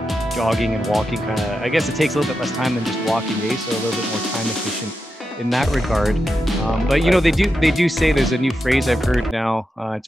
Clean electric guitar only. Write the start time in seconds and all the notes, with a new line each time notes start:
0.10 E4
0.52 E4
1.80 D4
2.23 F#4
2.86 A4
3.50 F#4
3.93 F#4
5.20 B3